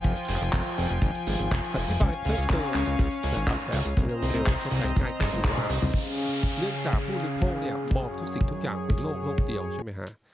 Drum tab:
HH |xxoxxooxxxoxxxoo|xxoxxxoxxxoxxxox|xxoxxooxxxoxxxoo|----------------|
CP |----x-------x---|----x-x-----x---|----x-----x-x---|----------------|
T1 |----------------|----------------|------------oo--|----------------|
T2 |----------------|----------------|---------------o|----------------|
BD |o---o---o---o---|o---o---o---o---|o---o---o-o-o---|o---o---o---o---|

HH |----------------|
CP |----------------|
T1 |----------------|
T2 |----------------|
BD |o---o---o---o---|